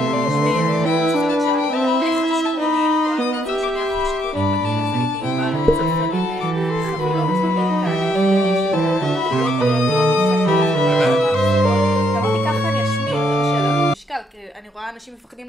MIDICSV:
0, 0, Header, 1, 5, 480
1, 0, Start_track
1, 0, Tempo, 582524
1, 700, Time_signature, 6, 3, 24, 8
1, 8863, Tempo, 596421
1, 11426, End_track
2, 0, Start_track
2, 0, Title_t, "Violin"
2, 0, Program_c, 0, 40
2, 0, Note_on_c, 0, 84, 98
2, 684, Note_off_c, 0, 84, 0
2, 706, Note_on_c, 0, 79, 84
2, 1056, Note_off_c, 0, 79, 0
2, 1063, Note_on_c, 0, 81, 77
2, 1110, Note_off_c, 0, 81, 0
2, 1182, Note_on_c, 0, 83, 77
2, 1298, Note_off_c, 0, 83, 0
2, 1302, Note_on_c, 0, 79, 73
2, 1424, Note_on_c, 0, 81, 80
2, 1436, Note_off_c, 0, 79, 0
2, 1534, Note_off_c, 0, 81, 0
2, 1539, Note_on_c, 0, 83, 74
2, 1652, Note_off_c, 0, 83, 0
2, 1657, Note_on_c, 0, 84, 72
2, 1775, Note_off_c, 0, 84, 0
2, 1780, Note_on_c, 0, 84, 69
2, 1827, Note_off_c, 0, 84, 0
2, 1896, Note_on_c, 0, 83, 77
2, 1944, Note_off_c, 0, 83, 0
2, 2018, Note_on_c, 0, 81, 71
2, 2065, Note_off_c, 0, 81, 0
2, 2142, Note_on_c, 0, 83, 79
2, 2509, Note_on_c, 0, 84, 70
2, 2521, Note_off_c, 0, 83, 0
2, 2623, Note_off_c, 0, 84, 0
2, 2627, Note_on_c, 0, 87, 71
2, 2741, Note_off_c, 0, 87, 0
2, 2746, Note_on_c, 0, 90, 67
2, 2793, Note_off_c, 0, 90, 0
2, 2872, Note_on_c, 0, 88, 72
2, 2918, Note_off_c, 0, 88, 0
2, 2988, Note_on_c, 0, 86, 63
2, 3035, Note_off_c, 0, 86, 0
2, 3101, Note_on_c, 0, 84, 66
2, 3221, Note_off_c, 0, 84, 0
2, 3228, Note_on_c, 0, 83, 65
2, 3344, Note_on_c, 0, 84, 65
2, 3356, Note_off_c, 0, 83, 0
2, 3465, Note_off_c, 0, 84, 0
2, 3470, Note_on_c, 0, 86, 60
2, 3583, Note_off_c, 0, 86, 0
2, 3588, Note_on_c, 0, 83, 74
2, 3833, Note_on_c, 0, 81, 72
2, 3845, Note_off_c, 0, 83, 0
2, 4312, Note_off_c, 0, 81, 0
2, 4316, Note_on_c, 0, 79, 66
2, 4550, Note_off_c, 0, 79, 0
2, 4560, Note_on_c, 0, 83, 65
2, 5029, Note_off_c, 0, 83, 0
2, 5045, Note_on_c, 0, 81, 68
2, 5274, Note_off_c, 0, 81, 0
2, 5279, Note_on_c, 0, 86, 61
2, 5345, Note_off_c, 0, 86, 0
2, 5521, Note_on_c, 0, 84, 68
2, 5763, Note_on_c, 0, 83, 72
2, 5775, Note_off_c, 0, 84, 0
2, 6471, Note_off_c, 0, 83, 0
2, 6476, Note_on_c, 0, 79, 83
2, 7196, Note_on_c, 0, 81, 73
2, 7208, Note_off_c, 0, 79, 0
2, 7551, Note_off_c, 0, 81, 0
2, 7556, Note_on_c, 0, 83, 72
2, 7679, Note_on_c, 0, 84, 76
2, 7692, Note_off_c, 0, 83, 0
2, 7801, Note_on_c, 0, 86, 72
2, 7813, Note_off_c, 0, 84, 0
2, 7917, Note_on_c, 0, 87, 91
2, 7930, Note_off_c, 0, 86, 0
2, 8623, Note_off_c, 0, 87, 0
2, 8628, Note_on_c, 0, 83, 80
2, 8748, Note_on_c, 0, 81, 75
2, 8761, Note_off_c, 0, 83, 0
2, 8862, Note_off_c, 0, 81, 0
2, 8867, Note_on_c, 0, 83, 68
2, 8977, Note_off_c, 0, 83, 0
2, 8982, Note_on_c, 0, 84, 73
2, 9101, Note_on_c, 0, 86, 78
2, 9113, Note_off_c, 0, 84, 0
2, 9214, Note_off_c, 0, 86, 0
2, 9218, Note_on_c, 0, 88, 74
2, 9336, Note_on_c, 0, 84, 89
2, 9348, Note_off_c, 0, 88, 0
2, 10052, Note_on_c, 0, 85, 80
2, 10064, Note_off_c, 0, 84, 0
2, 10770, Note_off_c, 0, 85, 0
2, 10775, Note_on_c, 0, 86, 85
2, 11426, Note_off_c, 0, 86, 0
2, 11426, End_track
3, 0, Start_track
3, 0, Title_t, "Violin"
3, 0, Program_c, 1, 40
3, 0, Note_on_c, 1, 76, 79
3, 105, Note_on_c, 1, 74, 72
3, 118, Note_off_c, 1, 76, 0
3, 221, Note_on_c, 1, 72, 67
3, 233, Note_off_c, 1, 74, 0
3, 327, Note_off_c, 1, 72, 0
3, 332, Note_on_c, 1, 71, 76
3, 455, Note_on_c, 1, 72, 77
3, 467, Note_off_c, 1, 71, 0
3, 566, Note_off_c, 1, 72, 0
3, 571, Note_on_c, 1, 74, 79
3, 694, Note_on_c, 1, 71, 92
3, 707, Note_off_c, 1, 74, 0
3, 1413, Note_off_c, 1, 71, 0
3, 1418, Note_on_c, 1, 76, 91
3, 2120, Note_off_c, 1, 76, 0
3, 2139, Note_on_c, 1, 75, 82
3, 2847, Note_off_c, 1, 75, 0
3, 2857, Note_on_c, 1, 76, 73
3, 3571, Note_off_c, 1, 76, 0
3, 3585, Note_on_c, 1, 74, 69
3, 4276, Note_off_c, 1, 74, 0
3, 4314, Note_on_c, 1, 72, 67
3, 5023, Note_off_c, 1, 72, 0
3, 5037, Note_on_c, 1, 69, 67
3, 5744, Note_off_c, 1, 69, 0
3, 5756, Note_on_c, 1, 71, 70
3, 5991, Note_off_c, 1, 71, 0
3, 6004, Note_on_c, 1, 71, 67
3, 6238, Note_on_c, 1, 75, 71
3, 6250, Note_off_c, 1, 71, 0
3, 6479, Note_on_c, 1, 76, 81
3, 6492, Note_off_c, 1, 75, 0
3, 6720, Note_on_c, 1, 74, 80
3, 6732, Note_off_c, 1, 76, 0
3, 7193, Note_on_c, 1, 72, 92
3, 7206, Note_off_c, 1, 74, 0
3, 7426, Note_off_c, 1, 72, 0
3, 7431, Note_on_c, 1, 76, 82
3, 7898, Note_off_c, 1, 76, 0
3, 7912, Note_on_c, 1, 75, 88
3, 8633, Note_on_c, 1, 76, 89
3, 8645, Note_off_c, 1, 75, 0
3, 9340, Note_off_c, 1, 76, 0
3, 9347, Note_on_c, 1, 76, 83
3, 9574, Note_off_c, 1, 76, 0
3, 9582, Note_on_c, 1, 74, 76
3, 9826, Note_on_c, 1, 72, 70
3, 9838, Note_off_c, 1, 74, 0
3, 10054, Note_off_c, 1, 72, 0
3, 10059, Note_on_c, 1, 73, 77
3, 10787, Note_on_c, 1, 77, 83
3, 10800, Note_off_c, 1, 73, 0
3, 11426, Note_off_c, 1, 77, 0
3, 11426, End_track
4, 0, Start_track
4, 0, Title_t, "Viola"
4, 0, Program_c, 2, 41
4, 0, Note_on_c, 2, 57, 80
4, 702, Note_on_c, 2, 64, 98
4, 714, Note_off_c, 2, 57, 0
4, 940, Note_on_c, 2, 62, 95
4, 952, Note_off_c, 2, 64, 0
4, 1414, Note_off_c, 2, 62, 0
4, 1419, Note_on_c, 2, 60, 93
4, 1660, Note_on_c, 2, 64, 87
4, 1672, Note_off_c, 2, 60, 0
4, 2131, Note_off_c, 2, 64, 0
4, 2136, Note_on_c, 2, 63, 96
4, 2622, Note_on_c, 2, 59, 82
4, 2634, Note_off_c, 2, 63, 0
4, 2860, Note_off_c, 2, 59, 0
4, 2865, Note_on_c, 2, 67, 84
4, 3575, Note_off_c, 2, 67, 0
4, 3591, Note_on_c, 2, 62, 67
4, 4278, Note_off_c, 2, 62, 0
4, 4315, Note_on_c, 2, 64, 65
4, 5043, Note_on_c, 2, 66, 68
4, 5056, Note_off_c, 2, 64, 0
4, 5396, Note_off_c, 2, 66, 0
4, 5401, Note_on_c, 2, 67, 59
4, 5523, Note_on_c, 2, 69, 59
4, 5535, Note_off_c, 2, 67, 0
4, 5635, Note_off_c, 2, 69, 0
4, 5640, Note_on_c, 2, 67, 62
4, 5756, Note_off_c, 2, 67, 0
4, 5762, Note_on_c, 2, 66, 66
4, 5875, Note_off_c, 2, 66, 0
4, 5880, Note_on_c, 2, 64, 60
4, 5928, Note_off_c, 2, 64, 0
4, 5994, Note_on_c, 2, 63, 64
4, 6042, Note_off_c, 2, 63, 0
4, 6117, Note_on_c, 2, 64, 63
4, 6165, Note_off_c, 2, 64, 0
4, 6235, Note_on_c, 2, 66, 67
4, 6353, Note_off_c, 2, 66, 0
4, 6361, Note_on_c, 2, 63, 62
4, 6476, Note_on_c, 2, 67, 72
4, 6489, Note_off_c, 2, 63, 0
4, 7190, Note_on_c, 2, 64, 76
4, 7202, Note_off_c, 2, 67, 0
4, 7430, Note_on_c, 2, 66, 69
4, 7443, Note_off_c, 2, 64, 0
4, 7663, Note_off_c, 2, 66, 0
4, 7668, Note_on_c, 2, 67, 70
4, 7734, Note_off_c, 2, 67, 0
4, 7912, Note_on_c, 2, 71, 90
4, 7978, Note_off_c, 2, 71, 0
4, 8147, Note_on_c, 2, 69, 92
4, 8615, Note_off_c, 2, 69, 0
4, 8629, Note_on_c, 2, 67, 88
4, 8861, Note_off_c, 2, 67, 0
4, 8866, Note_on_c, 2, 71, 87
4, 9343, Note_on_c, 2, 72, 88
4, 9355, Note_off_c, 2, 71, 0
4, 9576, Note_on_c, 2, 70, 89
4, 9588, Note_off_c, 2, 72, 0
4, 10049, Note_off_c, 2, 70, 0
4, 10054, Note_on_c, 2, 69, 83
4, 10118, Note_off_c, 2, 69, 0
4, 10290, Note_on_c, 2, 73, 78
4, 10773, Note_on_c, 2, 69, 71
4, 10785, Note_off_c, 2, 73, 0
4, 11143, Note_on_c, 2, 67, 65
4, 11155, Note_off_c, 2, 69, 0
4, 11259, Note_off_c, 2, 67, 0
4, 11264, Note_on_c, 2, 65, 65
4, 11383, Note_on_c, 2, 64, 63
4, 11395, Note_off_c, 2, 65, 0
4, 11426, Note_off_c, 2, 64, 0
4, 11426, End_track
5, 0, Start_track
5, 0, Title_t, "Cello"
5, 0, Program_c, 3, 42
5, 0, Note_on_c, 3, 48, 72
5, 225, Note_on_c, 3, 50, 78
5, 238, Note_off_c, 3, 48, 0
5, 456, Note_off_c, 3, 50, 0
5, 461, Note_on_c, 3, 52, 74
5, 695, Note_off_c, 3, 52, 0
5, 3584, Note_on_c, 3, 43, 58
5, 3808, Note_off_c, 3, 43, 0
5, 3822, Note_on_c, 3, 45, 59
5, 4060, Note_off_c, 3, 45, 0
5, 4066, Note_on_c, 3, 47, 59
5, 4132, Note_off_c, 3, 47, 0
5, 4309, Note_on_c, 3, 48, 60
5, 4552, Note_on_c, 3, 50, 64
5, 4565, Note_off_c, 3, 48, 0
5, 4788, Note_off_c, 3, 50, 0
5, 4793, Note_on_c, 3, 52, 61
5, 5030, Note_off_c, 3, 52, 0
5, 5036, Note_on_c, 3, 54, 73
5, 5102, Note_off_c, 3, 54, 0
5, 5277, Note_on_c, 3, 52, 69
5, 5748, Note_off_c, 3, 52, 0
5, 5761, Note_on_c, 3, 51, 74
5, 5998, Note_on_c, 3, 54, 78
5, 6011, Note_off_c, 3, 51, 0
5, 6475, Note_on_c, 3, 52, 70
5, 6488, Note_off_c, 3, 54, 0
5, 6709, Note_off_c, 3, 52, 0
5, 6714, Note_on_c, 3, 55, 64
5, 6947, Note_off_c, 3, 55, 0
5, 6953, Note_on_c, 3, 54, 71
5, 7019, Note_off_c, 3, 54, 0
5, 7191, Note_on_c, 3, 52, 69
5, 7424, Note_off_c, 3, 52, 0
5, 7432, Note_on_c, 3, 50, 73
5, 7498, Note_off_c, 3, 50, 0
5, 7674, Note_on_c, 3, 48, 71
5, 7908, Note_on_c, 3, 47, 74
5, 7921, Note_off_c, 3, 48, 0
5, 8148, Note_on_c, 3, 51, 75
5, 8160, Note_off_c, 3, 47, 0
5, 8378, Note_off_c, 3, 51, 0
5, 8383, Note_on_c, 3, 54, 77
5, 8622, Note_on_c, 3, 52, 77
5, 8635, Note_off_c, 3, 54, 0
5, 8866, Note_on_c, 3, 50, 74
5, 8878, Note_off_c, 3, 52, 0
5, 9092, Note_off_c, 3, 50, 0
5, 9097, Note_on_c, 3, 48, 75
5, 9161, Note_off_c, 3, 48, 0
5, 9331, Note_on_c, 3, 43, 79
5, 10033, Note_off_c, 3, 43, 0
5, 10046, Note_on_c, 3, 45, 72
5, 10758, Note_off_c, 3, 45, 0
5, 10771, Note_on_c, 3, 50, 71
5, 11426, Note_off_c, 3, 50, 0
5, 11426, End_track
0, 0, End_of_file